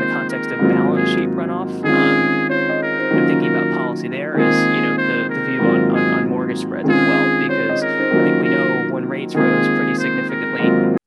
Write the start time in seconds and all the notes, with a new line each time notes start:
Already playing: D#3 G#3 A#3 C4 F4
0.00 C5
0.30 A#4
0.59 G#2 D#3 F#3 A#3 C4
0.64 F4
0.96 G#4
1.84 D#3 G#3 C4 C#4 G#4
1.89 F4
2.50 F4 C5 C#5
2.69 D#5
2.82 A#4
2.99 D#4 C5
3.11 D#3 F#3 A#3 C#4
3.16 F4
3.42 A#4
4.34 D#3 G#3 A#3 C4
4.39 F4 G#4
4.98 C5
5.30 A#4
5.59 G#2 D#3 F#3 A#3 C4
5.64 F4
5.95 G#4
6.84 D#3 G#3 C4 C#4
6.89 F4 G#4
7.49 F4 C5 C#5
7.69 D#5
7.82 A#4
7.99 D#4 C5
8.11 D#3 F#3 A#3 C#4
8.16 F4
8.44 A#4
9.34 D#3 G#3 A#3 C4 G#4
9.39 F4
9.98 C5
10.30 A#4
10.59 G#2 D#3 F#3 A#3 C4
10.64 F4